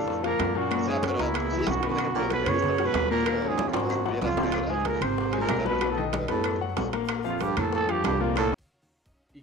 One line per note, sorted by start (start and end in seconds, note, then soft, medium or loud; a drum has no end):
0.00 0.36 F2 medium
0.00 0.23 A2 medium
0.00 0.18 D4 medium
0.00 0.24 A4 medium
0.00 0.18 D5 medium
0.00 0.18 F5 medium
0.08 high bongo medium
0.08 high conga soft
0.23 0.58 A#2 medium
0.23 0.49 F3 medium
0.23 0.50 F4 medium
0.23 0.58 A#4 loud
0.23 0.50 F5 medium
0.23 high bongo soft
0.23 high conga soft
0.23 high timbale medium
0.39 1.14 F#2 medium
0.39 high bongo medium
0.39 low bongo medium
0.39 high conga medium
0.39 high timbale medium
0.39 low timbale medium
0.39 claves medium
0.55 0.91 F#2 medium
0.55 0.68 A#2 medium
0.55 0.69 A#3 medium
0.55 0.90 F#4 medium
0.55 0.69 A#4 medium
0.55 high bongo soft
0.71 0.84 A#2 medium
0.71 0.84 A#3 medium
0.71 0.84 A#4 medium
0.71 high bongo medium
0.71 high conga soft
0.71 high timbale medium
0.71 claves medium
0.87 1.06 G#2 medium
0.87 1.13 C#3 medium
0.87 1.14 C#4 medium
0.87 1.07 G#4 medium
0.87 1.14 C#5 medium
0.87 high bongo soft
0.87 high conga soft
1.03 1.22 F#2 medium
1.03 1.22 F#4 medium
1.03 high bongo medium
1.03 high conga medium
1.03 high timbale medium
1.03 low timbale medium
1.18 1.64 C#2 medium
1.18 1.69 E2 medium
1.18 1.45 A#3 medium
1.18 1.70 E4 loud
1.18 1.45 A#4 medium
1.18 1.46 A#5 medium
1.18 high bongo soft
1.18 high conga soft
1.18 high timbale medium
1.34 high bongo medium
1.34 high conga soft
1.34 high timbale loud
1.34 claves medium
1.52 1.78 E3 medium
1.52 1.78 E4 medium
1.52 1.78 E5 medium
1.52 high conga soft
1.66 2.41 B1 medium
1.66 1.89 F#2 medium
1.66 1.89 F#4 loud
1.66 high bongo medium
1.66 low bongo medium
1.66 high conga medium
1.66 high timbale medium
1.66 low timbale medium
1.82 2.10 B3 medium
1.82 2.10 B4 medium
1.82 2.10 B5 medium
1.82 high bongo soft
1.82 high conga soft
1.82 high timbale medium
1.89 2.14 F#2 medium
1.89 2.14 F#4 medium
1.98 high bongo medium
1.98 high conga soft
1.98 high timbale medium
1.98 claves medium
2.15 2.30 A#2 medium
2.15 2.42 F#3 medium
2.15 2.42 F#4 medium
2.15 2.31 A#4 loud
2.15 2.42 F#5 medium
2.15 high bongo soft
2.15 high conga soft
2.30 2.48 B2 medium
2.30 2.50 B4 loud
2.30 high bongo medium
2.30 high conga medium
2.30 high timbale medium
2.30 low timbale medium
2.46 2.91 F#2 loud
2.46 2.86 C#3 loud
2.46 2.73 B3 medium
2.46 2.73 B4 medium
2.46 2.87 C#5 loud
2.46 2.73 B5 medium
2.46 high conga soft
2.46 low conga medium
2.46 high timbale medium
2.46 claves medium
2.63 high bongo medium
2.63 high conga soft
2.63 low conga medium
2.78 3.05 F#3 medium
2.78 3.05 F#4 medium
2.78 3.05 F#5 medium
2.78 high bongo soft
2.78 high conga soft
2.78 high timbale medium
2.85 3.11 B2 medium
2.85 3.10 B4 loud
2.94 3.68 D#2 medium
2.94 high bongo medium
2.94 low bongo medium
2.94 high conga medium
2.94 high timbale medium
2.94 low timbale medium
2.94 claves medium
3.10 3.24 A#2 medium
3.10 3.49 A#2 medium
3.10 3.24 A#3 medium
3.10 3.49 A#4 loud
3.10 3.24 A#4 medium
3.10 high bongo soft
3.26 3.39 A#2 medium
3.26 3.40 A#3 medium
3.26 3.40 A#4 medium
3.26 high bongo medium
3.26 high conga soft
3.26 high timbale medium
3.26 claves medium
3.42 3.69 C#3 medium
3.42 3.69 C#4 medium
3.42 3.70 C#5 medium
3.42 high bongo medium
3.42 high conga soft
3.48 3.69 G#2 medium
3.48 3.70 G#4 loud
3.58 low bongo medium
3.58 high conga loud
3.58 high timbale medium
3.67 3.76 F2 medium
3.67 3.77 F4 medium
3.73 4.18 G#1 medium
3.73 4.06 F#2 medium
3.73 4.00 C4 medium
3.73 4.07 F#4 medium
3.73 4.01 C5 medium
3.73 4.01 C6 medium
3.73 low bongo loud
3.73 high conga soft
3.73 high timbale loud
3.90 low bongo loud
3.90 high conga soft
3.90 claves medium
4.05 4.32 F#3 medium
4.05 4.32 F#4 medium
4.05 4.32 F#5 medium
4.05 low bongo loud
4.05 high conga soft
4.21 4.96 C#2 medium
4.21 4.43 F2 medium
4.21 4.43 F4 medium
4.21 low bongo medium
4.21 high conga medium
4.21 low timbale medium
4.37 4.64 C4 medium
4.37 4.64 C5 medium
4.37 4.65 C6 medium
4.37 low bongo loud
4.37 low timbale medium
4.43 4.72 F2 medium
4.43 4.72 F4 medium
4.52 high bongo medium
4.52 high conga soft
4.52 high timbale medium
4.52 claves medium
4.69 4.89 G#2 medium
4.69 4.96 G#3 medium
4.69 4.96 G#4 medium
4.69 4.88 G#4 medium
4.69 4.96 G#5 medium
4.69 high bongo soft
4.69 high conga soft
4.85 5.04 A#2 medium
4.85 5.04 A#4 medium
4.85 high bongo medium
4.85 high conga medium
4.85 high timbale medium
4.85 low timbale medium
5.01 5.46 G#1 medium
5.01 5.39 C3 medium
5.01 5.28 C4 medium
5.01 5.28 C5 medium
5.01 5.39 C5 medium
5.01 5.28 C6 medium
5.01 high conga soft
5.01 low conga medium
5.01 high timbale medium
5.01 claves medium
5.18 high bongo medium
5.18 high conga soft
5.32 5.59 G#3 medium
5.32 5.59 G#4 medium
5.32 5.59 G#5 medium
5.32 high bongo soft
5.32 high conga soft
5.32 high timbale medium
5.41 5.65 A#2 medium
5.41 5.65 A#4 loud
5.49 6.23 B1 medium
5.49 high bongo medium
5.49 low bongo medium
5.49 high conga medium
5.49 high timbale medium
5.49 low timbale medium
5.49 claves medium
5.65 5.78 B2 medium
5.65 5.91 B2 medium
5.65 5.78 B3 medium
5.65 5.79 B4 medium
5.65 5.91 B4 medium
5.65 high bongo soft
5.65 high conga medium
5.81 5.94 B2 medium
5.81 5.94 B3 medium
5.81 5.95 B4 medium
5.81 high bongo medium
5.81 high conga soft
5.81 high timbale medium
5.81 claves medium
5.89 6.04 A2 medium
5.89 6.04 A4 medium
5.97 6.23 D#3 medium
5.97 6.23 D#4 medium
5.97 6.24 D#5 medium
5.97 high bongo soft
5.97 high conga soft
6.13 high bongo soft
6.13 high conga loud
6.13 high timbale medium
6.13 low timbale medium
6.28 6.73 F#2 loud
6.28 6.59 A2 medium
6.28 6.55 B3 medium
6.28 6.60 A4 medium
6.28 6.55 B4 medium
6.28 6.56 B5 medium
6.28 high bongo soft
6.28 high conga soft
6.28 high timbale medium
6.44 high bongo medium
6.44 high conga soft
6.44 high timbale medium
6.44 claves medium
6.61 6.87 F#3 medium
6.61 6.87 F#4 medium
6.61 6.87 F#5 medium
6.61 high conga soft
6.77 7.51 A#1 medium
6.77 high bongo medium
6.77 low bongo medium
6.77 high conga medium
6.77 high timbale medium
6.77 low timbale medium
6.93 7.19 A#3 medium
6.93 7.19 A#4 medium
6.93 7.19 A#5 medium
6.93 high bongo soft
6.93 high conga soft
6.93 high timbale medium
7.09 high bongo medium
7.09 high conga soft
7.09 high timbale medium
7.09 claves medium
7.24 7.43 F2 medium
7.24 7.51 F3 medium
7.24 7.51 F4 medium
7.24 7.44 F4 medium
7.24 7.51 F5 medium
7.24 high bongo soft
7.24 high conga soft
7.41 7.57 G2 medium
7.41 7.57 G4 medium
7.41 high bongo soft
7.41 high conga medium
7.41 high timbale medium
7.41 low timbale medium
7.56 8.01 F2 medium
7.56 7.72 A2 medium
7.56 7.82 A#3 medium
7.56 7.72 A4 medium
7.56 7.83 A#4 medium
7.56 7.83 A#5 medium
7.56 high conga soft
7.56 low conga medium
7.56 high timbale medium
7.56 claves medium
7.73 7.89 A2 medium
7.73 7.92 A4 loud
7.73 high bongo medium
7.73 high conga soft
7.87 8.03 G2 medium
7.87 8.14 F3 medium
7.87 8.15 F4 medium
7.87 8.05 G4 loud
7.87 8.15 F5 medium
7.87 high bongo soft
7.87 high conga soft
7.87 high timbale medium
8.04 8.54 C2 medium
8.04 8.21 G2 medium
8.04 8.23 G4 loud
8.04 high bongo medium
8.04 low bongo medium
8.04 high conga medium
8.04 high timbale medium
8.04 low timbale medium
8.04 claves medium
8.19 8.36 F2 medium
8.19 8.33 A#2 medium
8.19 8.33 A#3 medium
8.19 8.37 F4 medium
8.19 8.34 A#4 medium
8.19 high bongo soft
8.36 8.51 A2 medium
8.36 8.49 A#2 medium
8.36 8.49 A#3 medium
8.36 8.52 A4 loud
8.36 8.49 A#4 medium
8.36 high bongo medium
8.36 high conga soft
8.36 high timbale medium
8.36 claves medium
8.51 8.54 D#3 medium